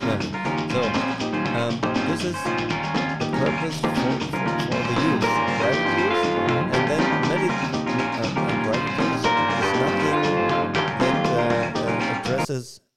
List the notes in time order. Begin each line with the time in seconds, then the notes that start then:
Already playing: C#2 F3 G3 A#3 C#4 D#4 F4 G4 A#4
0.08 closed hi-hat, shekere
0.20 C#2 D#3, closed hi-hat, high conga, low conga, claves, shekere
0.33 F4 A#4, muted clean electric guitar stroke, closed hi-hat, high conga
0.44 D#2 F3 A#3 C#4 D#4 F4 G4 A#4, muted clean electric guitar stroke, closed hi-hat, low conga, shekere
0.58 kick, shekere
0.69 A#1 G3 C#4 F4 C5, kick, closed hi-hat, high conga, claves, shekere
0.82 G#3 C#4 F4 C5, closed hi-hat, shekere
0.94 F3 G3 C#4 F4 C5, kick, snare, closed hi-hat, high conga, shekere
1.07 snare, closed hi-hat, shekere
1.20 F3 A#3 D#4 G4, closed hi-hat, high conga, claves, shekere
1.33 D#3 C#4 F4 C5, closed hi-hat, high conga
1.45 A#1 G3 C#4 F4 C5, kick, closed hi-hat, high conga, low conga, shekere
1.58 C#3, closed hi-hat, claves
1.69 A#1 C#3, closed hi-hat, high conga, low conga, shekere
1.83 F3 G3 A#3 C#4 D#4 F4 G4 C5, kick, high conga
1.95 G1 G3 C#4 F4 C5, snare, closed hi-hat, claves, shekere
2.08 closed hi-hat, shekere
2.19 G1 D#3, closed hi-hat, high conga, claves, shekere
2.34 C#4 C5
2.44 A#1 F3 G3 A#3 C#4 D#4 F4 C5, closed hi-hat, low conga, shekere
2.58 kick, shekere
2.69 D#2 G3 C#4 F4 A#4, muted clean electric guitar stroke, kick, closed hi-hat, high conga, claves, shekere
2.83 G3 C#4 F4 A#4, closed hi-hat, shekere
2.94 F3 G3 C#4 F4, kick, snare, closed hi-hat, high conga, shekere
3.09 closed hi-hat, shekere
3.20 F3 A#3 D#4 G4, closed hi-hat, high conga, claves, shekere
3.33 D#3 C#4 A#4, muted clean electric guitar stroke, snare, closed hi-hat, high conga
3.45 D#2 G3 C#4 F4 A#4, kick, open hi-hat, high conga, low conga, shekere
3.58 C#3, closed hi-hat, claves
3.70 D#2 C#3, closed hi-hat, high conga, shekere
3.83 F3 A#3 C#4 D#4 F4 G4 A#4, kick, closed hi-hat, high conga
3.95 C#2 G3 C#4 A#4, snare, closed hi-hat, claves, shekere
4.09 snare, closed hi-hat, shekere
4.20 C#2 D#3, closed hi-hat, high conga, claves, shekere
4.33 C#4 F4 A#4, closed hi-hat, high conga
4.45 D#2 F3 G3 A#3 C#4 D#4 F4 A#4, closed hi-hat, low conga, shekere
4.59 kick, low conga, shekere
4.71 A#1 F3 G3 C#4 F4 C5, kick, crash, claves, shekere
4.84 G3 C#4 F4 C5, kick, closed hi-hat
4.96 A#1 F3 G3 C#4 F4 C5, snare, closed hi-hat, high conga, shekere
5.09 A#2 F3 A#3 D#4 G4, closed hi-hat, high conga
5.21 A#2 A#4, closed hi-hat, high conga, claves, shekere
5.35 G1 D#3 C#4 F4 C5, closed hi-hat
5.46 G3 C#4 F4 C5, open hi-hat, high conga, low conga, shekere
5.60 G2 C#3 G4, closed hi-hat, claves
5.72 C#3 F3 A#3 D#4 G4, muted fingered electric bass stroke, closed hi-hat, shekere
5.85 G1 F3 C#4 F4 C5, snare, closed hi-hat
5.96 G3 C#4 C5, closed hi-hat, claves, shekere
6.10 F2 F4
6.23 D#3, muted fingered electric bass stroke, snare, closed hi-hat, high conga, claves, shekere
6.35 G1 F3 A#3 C#4 D#4 F4 G4, muted clean electric guitar stroke
6.47 F2 F3 G3 C#4 F4 C5, kick, closed hi-hat, low conga, shekere
6.61 high conga
6.73 D#2 G2 F3 G3 C#4 F4 G4 A#4, kick, closed hi-hat, claves, shekere
6.86 C#2 G3 C#4 F4, muted clean electric guitar stroke, kick, closed hi-hat
6.98 G2 G3 C#4 F4 G4 A#4, muted fingered electric bass stroke, snare, closed hi-hat, high conga, shekere
7.11 D#3 F3 A#3 D#4 G4, closed hi-hat
7.23 closed hi-hat, high conga, claves, shekere
7.36 D#3 C#4 A#4, muted clean electric guitar stroke, closed hi-hat
7.48 G3 C#4 F4 A#4, open hi-hat, high conga, low conga, shekere
7.62 D#2 C#3, snare, closed hi-hat, claves
7.73 C#3 F3 A#3 D#4 G4, closed hi-hat, shekere
7.86 A#1 F3 C#4 F4 A#4, snare, closed hi-hat
7.99 G3 C#4 F4 A#4, closed hi-hat, claves, shekere
8.12 snare, closed hi-hat
8.23 C#2 D#3, snare, closed hi-hat, high conga, claves, shekere
8.36 D#3 F3 A#3 C#4 D#4 F4 G4 A#4, closed hi-hat, high conga
8.47 A#1 F3 G3 C#4 F4 A#4, kick, closed hi-hat, low conga, shekere
8.63 muted fingered electric bass stroke, closed hi-hat
8.73 A#1 F3 G3 F4 C5, muted clean electric guitar stroke, kick, closed hi-hat, claves, shekere
8.86 G3 C#4 F4 C5, kick, snare, closed hi-hat
8.98 A#1 F3 G3 C#4 F4 C5, snare, closed hi-hat, high conga, shekere
9.11 A#2 F3 A#3 D#4 G4, closed hi-hat
9.23 A#2 A#4, closed hi-hat, high conga, claves, shekere
9.36 G1 D#3 C#4 F4 C5, closed hi-hat
9.47 G3 C#4 F4 C5, open hi-hat, high conga, low conga, shekere
9.62 G2 G4, closed hi-hat, claves
9.73 C#3 F3 A#3 D#4 G4, muted fingered electric bass stroke, closed hi-hat, shekere
9.86 G1 F3 C#4 F4 C5, snare, closed hi-hat, high conga
9.99 G3 C#4 F4 C5, closed hi-hat, claves, shekere
10.13 F2 F4
10.23 D#3, muted fingered electric bass stroke, closed hi-hat, high conga, claves, shekere
10.37 G1 F3 A#3 C#4 D#4 F4 G4 C5
10.49 F2 F3 G3 C#4 F4 C5, kick, closed hi-hat, low conga, shekere
10.63 high conga
10.74 D#2 G2 F3 G3 C#4 F4 G4 A#4, kick, closed hi-hat, claves, shekere
10.87 C#2 G3 C#4 F4 A#4, kick, closed hi-hat
10.99 F2 F3 G3 C#4 F4 A#4, muted fingered electric bass stroke, snare, closed hi-hat, high conga, shekere
11.03 F2
11.13 D#3 F3 A#3 D#4 G4, closed hi-hat, high conga
11.24 closed hi-hat, high conga, claves, shekere
11.37 C#3 C#4 F4 A#4, closed hi-hat
11.50 G3 C#4 F4 A#4, kick, open hi-hat, high conga, low conga, shekere
11.63 D#2 C#3, closed hi-hat, claves
11.74 C#3 F3 A#3 D#4 G4, closed hi-hat, shekere
11.87 A#1 F3 C#4 F4 A#4, closed hi-hat, high conga, low conga
12.00 G3 C#4 F4 A#4 G5, snare, closed hi-hat, claves, shekere
12.14 closed hi-hat
12.25 C#2 D#3 F5, kick, closed hi-hat, high conga, claves, shekere
12.38 D#3 F3 A#3 C#4 D#4 F4 A#4, closed hi-hat